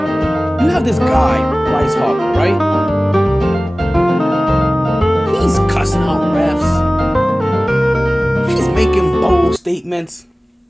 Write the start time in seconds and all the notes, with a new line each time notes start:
Already playing: G2 D#4
0.06 D#3 A3 C4 G4 C5 D#5
0.21 F2 D#4 A4 C5 F5
0.34 A4 C5 F5
0.47 muted cavaquinho stroke
0.58 D#3 A3 C4 A4 C5 F5
0.75 F2 C3
0.89 D#3 A3 C4
1.00 C4 D#4 A4 C5 F5
1.12 D2 A#3 C4 G4 A4 C5 F5
1.28 D#2 D#3 D#4 A#4 C5 D#5
1.42 A#4 C5 D#5
1.53 A4, muted cavaquinho stroke
1.65 G2 A#3 C4 G4 A#4 C5 D#5
1.81 D#3
1.94 A#3 C4 G4 A#4 C5 D#5
2.06 D#4 G4 A#4 C5 D#5
2.19 F4 A#4 C5 D#5
2.34 G2 G3 A#3 D4 A#4 D5 G5
2.48 A#4 D5 G5
2.60 D#4, muted cavaquinho stroke
2.72 G3 A#3 D4 A#4 D5 G5
2.88 G2 D3 D4
3.12 G3 A#3 D4 G4 A#4 D5 G5
3.25 C2 A#4 D5 G5
3.40 F2 D#3 A3 C4 D#4 A4 C5 F5
3.54 A4 C5 F5
3.67 muted cavaquinho stroke
3.78 C2 D#3 A3 C4 A4 C5 F5
3.94 C3 F3 F4
4.08 D#3 A3 C4 A4 C5 F5
4.19 D#4 A4 C5 F5
4.32 D#3 A3 C4 A4 C5 F5
4.47 C2 F2 D#3 A3 C4 D#4 A4 C5 F5
4.61 A4 C5 F5
4.73 muted cavaquinho stroke
4.85 D#3 A3 C4 A4 C5 F5
5.01 F2 C3 A4
5.15 D#3 A3 C4
5.26 D#4 G4 A4 C5 F5
5.38 D2 F3 A#3 D4 A4 C5 F5
5.53 G1 G2 F4 G4 A#4 D5 G5
5.67 A#4 D5 G5
5.80 G4, muted cavaquinho stroke
5.92 F3 A#3 D4 A#4 D5 G5
6.08 D2 D3 D#4
6.21 F3 A#3 D4 A#4 D5 G5
6.33 D4 F4 A#4 D5 G5
6.45 A#4 D5 G5
6.60 F1 F2 D#3 A#3 C4 D#4 A#4 C5 F5
6.74 A#4 C5 F5
6.87 muted cavaquinho stroke
6.99 D#3 A#3 C4 A#4 C5 F5
7.15 G2 C3 C5
7.28 D#3 A#3 C4
7.40 D#4 A4 A#4 C5 F5
7.52 G3 A#3 D#4 A#4 C5 F5
7.68 C2 C3 D#4 A#4 C5 D#5
7.81 A#4 C5 D#5
7.93 G3 A#3 D#4 A#4, muted cavaquinho stroke
8.06 A#4 C5 D#5
8.21 C2 G2
8.35 G3 A#3 D#4 A#4 C5 D#5
8.47 D#4 F4 A#4 C5 D#5
8.60 A3 C4 F#4 A#4 C5 D#5
8.75 D2 D3 F#4 A4 C5 D5
8.89 A4 C5 D5
9.01 muted cavaquinho stroke
9.13 A3 C4 F#4 A4 C5 D5
9.28 D2 A2 F#4
9.43 A3 C4 F#4